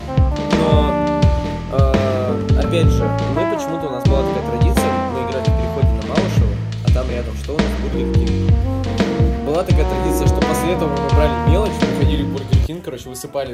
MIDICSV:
0, 0, Header, 1, 6, 480
1, 0, Start_track
1, 0, Tempo, 705882
1, 834, Time_signature, 4, 2, 24, 8
1, 8614, End_track
2, 0, Start_track
2, 0, Title_t, "Tine electric piano"
2, 0, Program_c, 0, 4
2, 350, Note_on_c, 0, 53, 75
2, 352, Note_on_c, 0, 58, 71
2, 357, Note_on_c, 0, 62, 67
2, 357, Note_on_c, 0, 66, 64
2, 403, Note_on_c, 0, 67, 86
2, 407, Note_off_c, 0, 66, 0
2, 832, Note_off_c, 0, 53, 0
2, 833, Note_off_c, 0, 58, 0
2, 836, Note_off_c, 0, 62, 0
2, 859, Note_off_c, 0, 67, 0
2, 1549, Note_on_c, 0, 55, 86
2, 1552, Note_on_c, 0, 58, 74
2, 1554, Note_on_c, 0, 61, 71
2, 1558, Note_on_c, 0, 69, 94
2, 1781, Note_off_c, 0, 55, 0
2, 1784, Note_off_c, 0, 58, 0
2, 1787, Note_off_c, 0, 61, 0
2, 1788, Note_off_c, 0, 69, 0
2, 1789, Note_on_c, 0, 55, 81
2, 1793, Note_on_c, 0, 58, 71
2, 1795, Note_on_c, 0, 61, 70
2, 1796, Note_on_c, 0, 69, 93
2, 2088, Note_off_c, 0, 55, 0
2, 2090, Note_off_c, 0, 58, 0
2, 2091, Note_off_c, 0, 61, 0
2, 2091, Note_off_c, 0, 69, 0
2, 2751, Note_on_c, 0, 53, 62
2, 2754, Note_on_c, 0, 60, 50
2, 2755, Note_on_c, 0, 64, 57
2, 2760, Note_on_c, 0, 67, 65
2, 2933, Note_off_c, 0, 53, 0
2, 2934, Note_off_c, 0, 60, 0
2, 2935, Note_off_c, 0, 64, 0
2, 2938, Note_off_c, 0, 67, 0
2, 5392, Note_on_c, 0, 54, 86
2, 5396, Note_on_c, 0, 61, 75
2, 5398, Note_on_c, 0, 64, 72
2, 5401, Note_on_c, 0, 70, 87
2, 5745, Note_off_c, 0, 54, 0
2, 5747, Note_off_c, 0, 61, 0
2, 5749, Note_off_c, 0, 64, 0
2, 5750, Note_off_c, 0, 70, 0
2, 6114, Note_on_c, 0, 54, 79
2, 6116, Note_on_c, 0, 61, 73
2, 6119, Note_on_c, 0, 64, 71
2, 6121, Note_on_c, 0, 70, 94
2, 6294, Note_off_c, 0, 54, 0
2, 6295, Note_off_c, 0, 61, 0
2, 6297, Note_off_c, 0, 64, 0
2, 6298, Note_off_c, 0, 70, 0
2, 6835, Note_on_c, 0, 65, 67
2, 6839, Note_on_c, 0, 61, 61
2, 6842, Note_on_c, 0, 62, 51
2, 6844, Note_on_c, 0, 70, 80
2, 6887, Note_on_c, 0, 63, 64
2, 6890, Note_off_c, 0, 62, 0
2, 7187, Note_off_c, 0, 65, 0
2, 7189, Note_off_c, 0, 61, 0
2, 7191, Note_off_c, 0, 70, 0
2, 7213, Note_off_c, 0, 63, 0
2, 7313, Note_on_c, 0, 53, 61
2, 7317, Note_on_c, 0, 61, 59
2, 7320, Note_on_c, 0, 63, 62
2, 7324, Note_on_c, 0, 70, 67
2, 7494, Note_off_c, 0, 53, 0
2, 7496, Note_off_c, 0, 61, 0
2, 7497, Note_off_c, 0, 63, 0
2, 7500, Note_off_c, 0, 70, 0
2, 8031, Note_on_c, 0, 53, 89
2, 8033, Note_on_c, 0, 61, 79
2, 8037, Note_on_c, 0, 63, 78
2, 8040, Note_on_c, 0, 70, 98
2, 8385, Note_off_c, 0, 53, 0
2, 8386, Note_off_c, 0, 61, 0
2, 8388, Note_off_c, 0, 63, 0
2, 8390, Note_off_c, 0, 70, 0
2, 8614, End_track
3, 0, Start_track
3, 0, Title_t, "Trombone"
3, 0, Program_c, 1, 57
3, 56, Note_on_c, 1, 60, 84
3, 195, Note_off_c, 1, 60, 0
3, 212, Note_on_c, 1, 62, 101
3, 1376, Note_off_c, 1, 62, 0
3, 2043, Note_on_c, 1, 61, 89
3, 2263, Note_off_c, 1, 61, 0
3, 2285, Note_on_c, 1, 64, 110
3, 2446, Note_on_c, 1, 61, 89
3, 2456, Note_off_c, 1, 64, 0
3, 2760, Note_off_c, 1, 61, 0
3, 2769, Note_on_c, 1, 55, 92
3, 3005, Note_on_c, 1, 58, 86
3, 3015, Note_off_c, 1, 55, 0
3, 3228, Note_off_c, 1, 58, 0
3, 3232, Note_on_c, 1, 60, 115
3, 3478, Note_on_c, 1, 58, 98
3, 3488, Note_off_c, 1, 60, 0
3, 3624, Note_on_c, 1, 57, 89
3, 3634, Note_off_c, 1, 58, 0
3, 4100, Note_off_c, 1, 57, 0
3, 6610, Note_on_c, 1, 54, 98
3, 7055, Note_off_c, 1, 54, 0
3, 7084, Note_on_c, 1, 59, 114
3, 7319, Note_on_c, 1, 58, 109
3, 7330, Note_off_c, 1, 59, 0
3, 8277, Note_off_c, 1, 58, 0
3, 8614, End_track
4, 0, Start_track
4, 0, Title_t, "Trombone"
4, 0, Program_c, 2, 57
4, 5780, Note_on_c, 2, 58, 72
4, 5876, Note_on_c, 2, 60, 83
4, 5886, Note_off_c, 2, 58, 0
4, 6009, Note_off_c, 2, 60, 0
4, 6021, Note_on_c, 2, 58, 79
4, 6570, Note_off_c, 2, 58, 0
4, 8614, End_track
5, 0, Start_track
5, 0, Title_t, "Upright bass"
5, 0, Program_c, 3, 32
5, 0, Note_on_c, 3, 38, 96
5, 333, Note_off_c, 3, 38, 0
5, 355, Note_on_c, 3, 38, 90
5, 811, Note_off_c, 3, 38, 0
5, 834, Note_on_c, 3, 28, 103
5, 1196, Note_off_c, 3, 28, 0
5, 1319, Note_on_c, 3, 31, 95
5, 1773, Note_off_c, 3, 31, 0
5, 1793, Note_on_c, 3, 33, 115
5, 2250, Note_off_c, 3, 33, 0
5, 2755, Note_on_c, 3, 38, 98
5, 3211, Note_off_c, 3, 38, 0
5, 3231, Note_on_c, 3, 41, 77
5, 3689, Note_off_c, 3, 41, 0
5, 3723, Note_on_c, 3, 40, 86
5, 4175, Note_off_c, 3, 40, 0
5, 4190, Note_on_c, 3, 33, 90
5, 4648, Note_off_c, 3, 33, 0
5, 4675, Note_on_c, 3, 37, 98
5, 5131, Note_off_c, 3, 37, 0
5, 5154, Note_on_c, 3, 35, 89
5, 5610, Note_off_c, 3, 35, 0
5, 5633, Note_on_c, 3, 30, 100
5, 6090, Note_off_c, 3, 30, 0
5, 6116, Note_on_c, 3, 37, 83
5, 6343, Note_off_c, 3, 37, 0
5, 6355, Note_on_c, 3, 36, 78
5, 6583, Note_off_c, 3, 36, 0
5, 6598, Note_on_c, 3, 35, 101
5, 7052, Note_off_c, 3, 35, 0
5, 7078, Note_on_c, 3, 37, 88
5, 7532, Note_off_c, 3, 37, 0
5, 7563, Note_on_c, 3, 39, 102
5, 8015, Note_off_c, 3, 39, 0
5, 8040, Note_on_c, 3, 34, 95
5, 8265, Note_off_c, 3, 34, 0
5, 8276, Note_on_c, 3, 32, 84
5, 8503, Note_off_c, 3, 32, 0
5, 8520, Note_on_c, 3, 31, 100
5, 8614, Note_off_c, 3, 31, 0
5, 8614, End_track
6, 0, Start_track
6, 0, Title_t, "Drums"
6, 119, Note_on_c, 9, 36, 93
6, 187, Note_off_c, 9, 36, 0
6, 246, Note_on_c, 9, 51, 57
6, 261, Note_on_c, 9, 38, 35
6, 314, Note_off_c, 9, 51, 0
6, 329, Note_off_c, 9, 38, 0
6, 343, Note_on_c, 9, 44, 48
6, 343, Note_on_c, 9, 51, 74
6, 358, Note_on_c, 9, 38, 114
6, 411, Note_off_c, 9, 44, 0
6, 411, Note_off_c, 9, 51, 0
6, 426, Note_off_c, 9, 38, 0
6, 491, Note_on_c, 9, 36, 94
6, 559, Note_off_c, 9, 36, 0
6, 728, Note_on_c, 9, 51, 53
6, 796, Note_off_c, 9, 51, 0
6, 831, Note_on_c, 9, 51, 81
6, 834, Note_on_c, 9, 36, 107
6, 899, Note_off_c, 9, 51, 0
6, 902, Note_off_c, 9, 36, 0
6, 980, Note_on_c, 9, 38, 36
6, 1048, Note_off_c, 9, 38, 0
6, 1214, Note_on_c, 9, 36, 95
6, 1216, Note_on_c, 9, 51, 56
6, 1282, Note_off_c, 9, 36, 0
6, 1284, Note_off_c, 9, 51, 0
6, 1318, Note_on_c, 9, 38, 127
6, 1318, Note_on_c, 9, 44, 49
6, 1318, Note_on_c, 9, 51, 69
6, 1386, Note_off_c, 9, 38, 0
6, 1386, Note_off_c, 9, 44, 0
6, 1386, Note_off_c, 9, 51, 0
6, 1692, Note_on_c, 9, 51, 62
6, 1700, Note_on_c, 9, 36, 84
6, 1760, Note_off_c, 9, 51, 0
6, 1768, Note_off_c, 9, 36, 0
6, 1779, Note_on_c, 9, 51, 73
6, 1847, Note_off_c, 9, 51, 0
6, 1927, Note_on_c, 9, 36, 96
6, 1995, Note_off_c, 9, 36, 0
6, 2166, Note_on_c, 9, 51, 55
6, 2180, Note_on_c, 9, 38, 38
6, 2234, Note_off_c, 9, 51, 0
6, 2248, Note_off_c, 9, 38, 0
6, 2754, Note_on_c, 9, 51, 79
6, 2755, Note_on_c, 9, 36, 101
6, 2822, Note_off_c, 9, 51, 0
6, 2823, Note_off_c, 9, 36, 0
6, 2902, Note_on_c, 9, 38, 33
6, 2970, Note_off_c, 9, 38, 0
6, 3135, Note_on_c, 9, 36, 87
6, 3139, Note_on_c, 9, 51, 52
6, 3203, Note_off_c, 9, 36, 0
6, 3207, Note_off_c, 9, 51, 0
6, 3243, Note_on_c, 9, 44, 50
6, 3243, Note_on_c, 9, 51, 67
6, 3244, Note_on_c, 9, 38, 117
6, 3311, Note_off_c, 9, 44, 0
6, 3311, Note_off_c, 9, 51, 0
6, 3312, Note_off_c, 9, 38, 0
6, 3618, Note_on_c, 9, 51, 59
6, 3686, Note_off_c, 9, 51, 0
6, 3706, Note_on_c, 9, 51, 72
6, 3723, Note_on_c, 9, 36, 86
6, 3774, Note_off_c, 9, 51, 0
6, 3791, Note_off_c, 9, 36, 0
6, 3960, Note_on_c, 9, 36, 80
6, 4028, Note_off_c, 9, 36, 0
6, 4091, Note_on_c, 9, 51, 55
6, 4106, Note_on_c, 9, 38, 35
6, 4159, Note_off_c, 9, 51, 0
6, 4174, Note_off_c, 9, 38, 0
6, 4186, Note_on_c, 9, 44, 48
6, 4186, Note_on_c, 9, 51, 65
6, 4200, Note_on_c, 9, 38, 107
6, 4254, Note_off_c, 9, 44, 0
6, 4254, Note_off_c, 9, 51, 0
6, 4268, Note_off_c, 9, 38, 0
6, 4332, Note_on_c, 9, 36, 88
6, 4400, Note_off_c, 9, 36, 0
6, 4572, Note_on_c, 9, 51, 53
6, 4640, Note_off_c, 9, 51, 0
6, 4675, Note_on_c, 9, 51, 82
6, 4676, Note_on_c, 9, 36, 102
6, 4743, Note_off_c, 9, 51, 0
6, 4744, Note_off_c, 9, 36, 0
6, 4822, Note_on_c, 9, 38, 33
6, 4890, Note_off_c, 9, 38, 0
6, 5059, Note_on_c, 9, 51, 51
6, 5127, Note_off_c, 9, 51, 0
6, 5161, Note_on_c, 9, 38, 120
6, 5161, Note_on_c, 9, 44, 46
6, 5161, Note_on_c, 9, 51, 69
6, 5229, Note_off_c, 9, 38, 0
6, 5229, Note_off_c, 9, 44, 0
6, 5229, Note_off_c, 9, 51, 0
6, 5535, Note_on_c, 9, 51, 57
6, 5542, Note_on_c, 9, 36, 80
6, 5603, Note_off_c, 9, 51, 0
6, 5610, Note_off_c, 9, 36, 0
6, 5623, Note_on_c, 9, 51, 70
6, 5691, Note_off_c, 9, 51, 0
6, 5769, Note_on_c, 9, 36, 91
6, 5837, Note_off_c, 9, 36, 0
6, 6009, Note_on_c, 9, 51, 55
6, 6024, Note_on_c, 9, 38, 34
6, 6077, Note_off_c, 9, 51, 0
6, 6092, Note_off_c, 9, 38, 0
6, 6104, Note_on_c, 9, 44, 47
6, 6104, Note_on_c, 9, 51, 67
6, 6119, Note_on_c, 9, 38, 103
6, 6172, Note_off_c, 9, 44, 0
6, 6172, Note_off_c, 9, 51, 0
6, 6187, Note_off_c, 9, 38, 0
6, 6253, Note_on_c, 9, 36, 93
6, 6321, Note_off_c, 9, 36, 0
6, 6490, Note_on_c, 9, 51, 53
6, 6558, Note_off_c, 9, 51, 0
6, 6595, Note_on_c, 9, 51, 79
6, 6597, Note_on_c, 9, 36, 104
6, 6663, Note_off_c, 9, 51, 0
6, 6665, Note_off_c, 9, 36, 0
6, 6743, Note_on_c, 9, 38, 33
6, 6811, Note_off_c, 9, 38, 0
6, 6976, Note_on_c, 9, 36, 97
6, 6979, Note_on_c, 9, 51, 58
6, 7044, Note_off_c, 9, 36, 0
6, 7047, Note_off_c, 9, 51, 0
6, 7083, Note_on_c, 9, 38, 111
6, 7083, Note_on_c, 9, 44, 48
6, 7083, Note_on_c, 9, 51, 68
6, 7151, Note_off_c, 9, 38, 0
6, 7151, Note_off_c, 9, 44, 0
6, 7151, Note_off_c, 9, 51, 0
6, 7457, Note_on_c, 9, 51, 63
6, 7525, Note_off_c, 9, 51, 0
6, 7543, Note_on_c, 9, 51, 74
6, 7564, Note_on_c, 9, 36, 81
6, 7611, Note_off_c, 9, 51, 0
6, 7632, Note_off_c, 9, 36, 0
6, 7801, Note_on_c, 9, 36, 89
6, 7869, Note_off_c, 9, 36, 0
6, 7929, Note_on_c, 9, 51, 55
6, 7944, Note_on_c, 9, 38, 34
6, 7997, Note_off_c, 9, 51, 0
6, 8012, Note_off_c, 9, 38, 0
6, 8026, Note_on_c, 9, 44, 48
6, 8026, Note_on_c, 9, 51, 70
6, 8041, Note_on_c, 9, 38, 118
6, 8094, Note_off_c, 9, 44, 0
6, 8094, Note_off_c, 9, 51, 0
6, 8109, Note_off_c, 9, 38, 0
6, 8175, Note_on_c, 9, 36, 86
6, 8243, Note_off_c, 9, 36, 0
6, 8415, Note_on_c, 9, 51, 53
6, 8483, Note_off_c, 9, 51, 0
6, 8519, Note_on_c, 9, 36, 109
6, 8522, Note_on_c, 9, 51, 79
6, 8587, Note_off_c, 9, 36, 0
6, 8590, Note_off_c, 9, 51, 0
6, 8614, End_track
0, 0, End_of_file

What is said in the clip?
Но, э, опять же, мы почему-то, у нас была такая традиция, мы играли в переходе на Малышева, а там рядом что у нас? Бургер Кинг. Была такая традиция, что после этого мы брали мелочь, приходили в Бургер Кинг, короче, высыпали